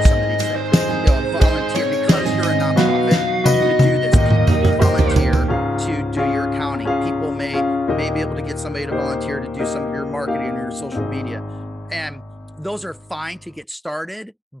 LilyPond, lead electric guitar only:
\new Staff \with { instrumentName = "Lead electric guitar" } { \time 4/4 \key aes \major \tempo 4 = 88 ees''8. c''4~ c''16 c''8 des''8 ees''8 ees''8 | f''4 dis''2~ dis''8 r8 | r1 | r1 |
r1 | }